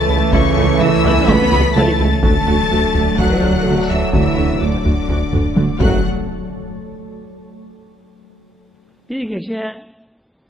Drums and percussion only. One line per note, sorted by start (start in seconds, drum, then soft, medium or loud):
0.33 taiko loud
1.04 taiko low medium
1.28 taiko medium
1.52 taiko low medium
2.23 taiko loud
2.95 taiko low medium
3.18 taiko medium
3.42 taiko low medium
4.13 taiko medium
4.85 taiko low medium
5.09 taiko medium
5.33 taiko low-mid medium
5.56 taiko high medium
5.80 taiko medium